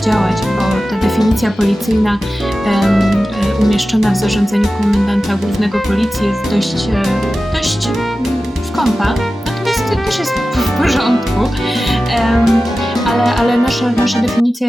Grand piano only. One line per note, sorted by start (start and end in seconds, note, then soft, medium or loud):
0.12 0.28 B3 medium
0.12 0.29 C4 medium
0.12 0.29 E4 medium
0.12 0.29 G4 medium
0.12 0.29 A4 medium
1.02 1.19 B3 medium
1.02 1.19 C4 medium
1.02 1.19 E4 medium
1.02 1.19 F#4 medium
1.02 1.19 A4 medium
1.62 1.78 B3 medium
1.62 1.79 D4 medium
1.62 1.78 E4 medium
1.62 1.79 G4 medium
1.62 1.79 A4 medium
2.40 2.80 A#3 medium
2.40 2.80 C#4 medium
2.40 2.80 E4 medium
2.40 2.80 F#4 medium
2.40 2.80 G#4 medium
3.61 3.72 A3 medium
3.61 3.72 B3 medium
3.61 3.72 D4 medium
3.61 3.72 F#4 medium
3.61 3.72 A4 medium
4.22 4.32 A3 medium
4.22 4.32 B3 medium
4.22 4.32 D4 medium
4.22 4.32 F#4 medium
4.22 4.32 A4 medium
5.41 5.53 G3 medium
5.41 5.52 B3 medium
5.41 5.52 D4 medium
5.41 5.53 F4 medium
5.41 5.53 A4 medium
6.44 6.89 G3 medium
6.44 6.89 C4 medium
6.44 6.89 D4 medium
6.44 6.89 E4 medium
6.44 6.89 B4 medium
7.22 7.33 G#3 medium
7.22 7.33 C4 medium
7.22 7.33 D#4 medium
7.22 7.33 F4 medium
7.22 7.33 G4 medium
7.83 7.94 A#3 medium
7.83 7.94 C4 medium
7.83 7.94 D4 medium
7.83 7.94 F4 medium
7.83 7.94 G#4 medium
9.05 9.15 A#3 medium
9.05 9.15 D4 medium
9.05 9.15 D#4 medium
9.05 9.15 F4 medium
9.05 9.15 G4 medium
9.77 9.93 B3 medium
9.77 9.93 C4 medium
9.77 9.93 E4 medium
9.77 9.93 G4 medium
9.77 9.93 A4 medium
10.85 10.95 B3 medium
10.85 10.95 D4 medium
10.85 10.95 F#4 medium
10.85 10.96 G4 medium
10.85 10.96 A4 medium